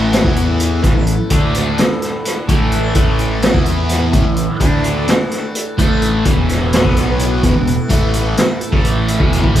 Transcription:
0.00 0.21 A1 medium
0.00 0.23 A2 medium
0.00 1.52 A2 medium
0.00 0.23 E3 medium
0.00 2.13 E3 medium
0.00 0.24 A3 medium
0.00 0.28 A3 medium
0.00 0.82 E4 medium
0.13 snare loud
0.13 closed hi-hat medium
0.24 0.80 E2 medium
0.24 0.82 E3 medium
0.24 0.91 A3 medium
0.24 0.83 B3 medium
0.24 0.83 E4 medium
0.24 kick medium
0.36 closed hi-hat medium
0.60 closed hi-hat medium
0.83 0.95 A1 medium
0.83 0.93 A2 medium
0.83 0.93 E3 medium
0.83 3.52 A4 medium
0.83 kick medium
0.83 snare soft
0.83 closed hi-hat medium
0.91 1.14 A2 medium
0.91 2.74 A3 medium
0.95 1.18 A1 medium
0.95 1.14 E3 medium
1.07 closed hi-hat medium
1.30 1.75 D2 medium
1.30 1.77 D3 medium
1.30 2.47 A3 medium
1.30 1.77 A3 medium
1.30 2.47 D4 medium
1.30 1.78 D4 medium
1.30 kick loud
1.30 closed hi-hat medium
1.52 3.98 A2 medium
1.52 snare soft
1.52 closed hi-hat medium
1.78 snare loud
1.78 closed hi-hat medium
2.02 snare soft
2.02 closed hi-hat medium
2.14 4.60 E3 medium
2.25 snare soft
2.25 closed hi-hat medium
2.48 2.92 A1 medium
2.48 2.94 A2 medium
2.48 2.95 E3 loud
2.48 2.95 A3 medium
2.48 3.53 C#4 medium
2.48 4.58 E4 medium
2.48 kick loud
2.48 closed hi-hat medium
2.72 3.36 A3 medium
2.72 closed hi-hat medium
2.95 3.51 A1 medium
2.95 3.53 A2 medium
2.95 3.52 E3 medium
2.95 3.54 A3 loud
2.95 kick medium
2.95 closed hi-hat medium
3.19 closed hi-hat medium
3.36 5.22 A3 medium
3.42 snare loud
3.42 closed hi-hat medium
3.53 4.10 E2 medium
3.53 4.12 E3 medium
3.53 4.13 B3 medium
3.53 4.13 E4 medium
3.53 kick medium
3.66 closed hi-hat medium
3.89 snare soft
3.89 closed hi-hat medium
3.98 6.45 A2 medium
4.12 4.24 A1 medium
4.12 4.24 A2 medium
4.12 4.24 E3 loud
4.12 kick loud
4.12 closed hi-hat medium
4.25 4.47 A1 medium
4.25 4.44 A2 medium
4.25 4.44 E3 medium
4.36 closed hi-hat medium
4.59 5.05 D2 medium
4.59 5.07 D3 medium
4.59 7.07 E3 medium
4.59 5.77 A3 medium
4.59 5.07 A3 medium
4.59 5.77 D4 medium
4.59 5.07 D4 medium
4.59 6.24 A4 medium
4.59 kick loud
4.59 closed hi-hat medium
4.84 closed hi-hat medium
5.08 snare loud
5.08 closed hi-hat medium
5.22 5.83 A3 medium
5.31 snare soft
5.31 closed hi-hat medium
5.55 closed hi-hat medium
5.78 6.22 A1 medium
5.78 6.24 A2 medium
5.78 6.24 E3 medium
5.78 6.25 A3 loud
5.78 6.84 E4 medium
5.78 kick medium
5.78 snare soft
5.78 closed hi-hat medium
5.83 7.71 A3 medium
6.02 closed hi-hat medium
6.25 6.81 E1 medium
6.25 6.83 E2 medium
6.25 6.82 B2 medium
6.25 6.84 E3 loud
6.25 7.42 B3 medium
6.25 7.89 B4 medium
6.25 kick loud
6.25 closed hi-hat medium
6.46 8.94 A2 medium
6.46 closed hi-hat medium
6.50 snare soft
6.73 snare loud
6.73 closed hi-hat medium
6.84 7.39 B1 medium
6.84 7.42 B2 medium
6.84 7.43 F#3 medium
6.84 7.43 B3 medium
6.84 kick medium
6.97 snare soft
6.97 closed hi-hat medium
7.07 9.54 E3 medium
7.19 closed hi-hat medium
7.43 7.54 E1 medium
7.43 7.54 E2 medium
7.43 7.55 B2 medium
7.43 9.18 E4 medium
7.43 kick loud
7.43 snare soft
7.43 closed hi-hat medium
7.55 7.78 E1 medium
7.55 7.74 E2 medium
7.55 7.74 B2 medium
7.67 8.32 A3 medium
7.67 closed hi-hat medium
7.89 8.34 A1 medium
7.89 8.36 A2 medium
7.89 8.36 E3 medium
7.89 8.37 A3 medium
7.89 9.19 A3 medium
7.89 9.19 A4 medium
7.89 kick loud
7.89 closed hi-hat medium
8.14 closed hi-hat medium
8.32 9.60 A3 medium
8.37 snare loud
8.37 closed hi-hat medium
8.61 closed hi-hat medium
8.72 9.16 A1 medium
8.72 9.19 A2 medium
8.72 9.19 E3 medium
8.72 9.19 A3 medium
8.72 kick loud
8.85 closed hi-hat medium
8.95 9.60 A2 medium
9.08 closed hi-hat medium
9.19 9.42 E1 medium
9.19 9.42 E2 medium
9.19 9.41 B2 medium
9.19 9.41 E3 medium
9.19 9.60 B3 medium
9.19 9.60 B4 medium
9.19 kick loud
9.33 snare soft
9.33 closed hi-hat medium
9.42 9.55 A1 medium
9.42 9.53 A2 medium
9.42 9.53 E3 medium
9.42 kick loud
9.53 9.60 E1 medium
9.53 9.60 E2 medium
9.53 9.60 B2 medium
9.53 9.60 E3 medium
9.53 kick medium
9.53 closed hi-hat medium

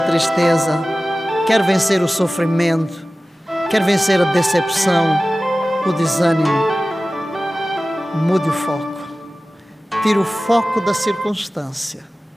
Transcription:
0.00 2.17 E3 medium
0.00 1.52 C4 soft
0.00 0.89 E4 medium
0.00 1.73 E4 soft
0.00 0.85 E5 loud
0.22 1.96 G4 soft
0.42 2.17 C5 medium
0.84 1.32 G4 medium
0.84 1.30 G5 loud
1.29 1.53 A4 loud
1.29 1.52 A5 loud
1.50 2.19 G4 medium
1.50 1.73 G5 loud
1.72 2.10 E5 medium
2.10 2.16 E5 soft
2.14 2.83 D4 medium
2.14 2.82 D5 medium
3.48 3.70 E4 medium
3.48 3.67 E5 medium
3.66 3.91 G4 medium
3.66 3.73 A5 medium
3.71 3.92 G5 medium
3.91 4.52 G4 medium
3.91 4.38 G5 loud
4.36 4.59 A5 loud
4.55 4.75 G4 medium
4.55 4.78 G5 medium
4.75 7.32 G3 medium
4.75 5.16 G4 medium
4.75 5.21 G5 loud
5.20 5.42 A4 medium
5.20 5.44 A5 loud
5.41 5.61 C5 medium
5.41 5.65 C6 loud
5.62 5.82 C5 medium
5.62 5.84 C5 loud
5.83 6.06 D4 medium
5.83 6.07 D5 medium
6.05 6.50 E4 medium
6.05 6.47 E5 loud
6.45 9.05 A2 medium
6.45 6.70 A4 loud
6.45 6.71 A5 loud
6.69 6.93 G4 medium
6.69 6.93 G5 loud
6.91 7.11 E4 medium
6.91 7.14 E5 loud
7.12 7.34 D4 medium
7.12 7.36 D5 medium
7.33 7.54 G4 medium
7.33 7.54 G5 loud
7.55 7.78 G4 medium
7.55 7.79 G5 loud
7.77 7.98 E4 medium
7.77 7.99 E5 medium
7.97 9.28 D4 medium
7.97 9.28 D5 loud
9.92 11.29 A2 soft
9.92 10.40 A4 medium
10.39 11.29 C5 medium

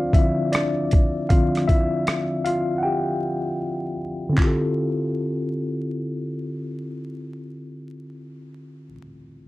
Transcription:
0.00 0.14 D3 medium
0.00 0.15 F3 medium
0.00 0.15 C4 medium
0.00 0.54 D4 medium
0.00 1.31 F4 medium
0.00 4.40 C5 medium
0.00 0.52 D5 medium
0.00 1.29 F5 medium
0.13 0.49 D3 soft
0.13 0.49 F3 soft
0.13 0.49 C4 soft
0.13 0.51 E4 medium
0.13 0.54 E5 medium
0.13 kick medium
0.13 closed hi-hat medium
0.52 1.27 D4 medium
0.52 1.32 D5 medium
0.52 cross-stick loud
0.52 closed hi-hat medium
0.91 kick medium
0.91 closed hi-hat medium
1.29 4.28 D3 medium
1.29 4.34 F3 soft
1.29 4.32 C4 medium
1.29 1.48 F4 medium
1.29 1.47 F5 medium
1.29 kick medium
1.29 closed hi-hat medium
1.55 cross-stick soft
1.55 closed hi-hat soft
1.68 2.42 E4 medium
1.68 2.47 E5 medium
1.68 kick medium
1.68 closed hi-hat medium
2.07 cross-stick loud
2.07 closed hi-hat medium
2.44 2.77 F4 medium
2.44 2.76 F5 medium
2.44 closed hi-hat medium
2.78 2.84 F#5 medium
2.83 3.96 G4 medium
2.83 3.95 G5 medium
4.29 8.87 D3 medium
4.29 8.89 C4 medium
4.36 8.91 E4 medium
4.36 8.93 F4 medium
4.36 kick medium
4.36 clap medium
4.44 8.94 G4 medium
4.44 8.96 A4 medium

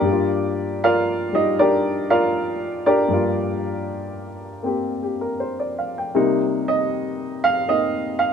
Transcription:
0.00 3.07 G2 medium
0.00 0.53 D4 medium
0.00 0.53 G4 medium
0.00 0.54 A#4 medium
0.00 0.53 D5 medium
0.04 1.31 G3 soft
0.04 3.10 A#3 soft
0.12 0.83 F4 medium
0.84 1.33 F4 medium
0.84 1.33 A#4 medium
0.84 1.33 D5 medium
0.84 1.33 F5 medium
1.33 3.09 G3 soft
1.33 1.58 D#4 medium
1.33 1.58 D#5 medium
1.59 2.09 D4 medium
1.59 2.09 G4 medium
1.59 2.09 A#4 medium
1.59 2.09 D5 medium
2.10 2.82 F4 medium
2.10 2.82 A#4 medium
2.10 2.82 D5 medium
2.10 2.82 F5 medium
2.86 3.58 D4 medium
2.86 3.58 G4 medium
2.86 3.58 A#4 medium
2.86 3.58 D5 medium
3.08 6.14 G2 medium
3.08 6.14 G3 soft
3.08 4.61 A#3 soft
3.13 6.17 F4 medium
4.63 6.14 A#3 soft
4.63 6.16 C4 soft
4.63 5.01 G4 soft
5.03 5.25 G4 soft
5.21 5.47 A#4 soft
5.40 5.76 C5 medium
5.60 5.92 D5 medium
5.79 6.01 F5 medium
5.98 6.24 G5 medium
6.15 8.32 C3 medium
6.15 8.32 G3 medium
6.15 7.66 A#3 medium
6.15 7.69 D#4 medium
6.68 7.40 D#5 medium
7.44 7.67 F5 loud
7.67 8.32 A#3 soft
7.67 8.32 C4 soft
7.67 8.32 D#4 soft
7.67 8.18 D#5 medium
8.19 8.32 F5 medium

